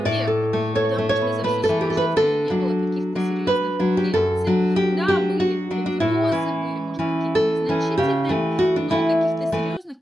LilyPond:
\new Staff \with { instrumentName = "Nylon-string guitar" } { \time 3/4 \key d \major \tempo 4 = 93 << { d''4 cis''8 cis''8 b'16 a'16 g'16 b'16 | a'2 b'8. g'16 | a'4 g'8 g'8 fis'8. d'16 | e'2 a'4 |
g'4 fis'16 d'16 e'8 r4 | } \\ { \tuplet 3/2 { a,8 a'8 a8 a'8 a8 b8 a8 e8 a'8 } | d8 <fis d'>4 <fis d'>4 <fis d'>8 | fis,8 <fis d'>4 <fis d'>4 <fis d'>8 | a,8 <e cis'>4 <e cis'>4 <e cis'>8 |
cis8 <e a>4 <e a>4 <e a>8 | } >> }